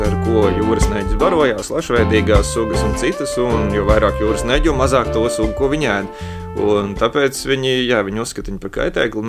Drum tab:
HH |xxxxxxxxxxxxxxox|xxxxxxoxxxxxxxox|xxxxxxxxxxxxxxox|
SD |----r-------r-r-|----r-------r-r-|----r-------r-r-|
BD |----o-------o---|----o-------o---|----o-------o---|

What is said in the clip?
ar ko jūras neģis barojās, lašveidīgās sugas un citas, un jo vairāk jūras neģu, mazāk to sugu, ko viņi ēd. Un tāpēc viņi, jā, viņi uzskata viņu par kaitēkli,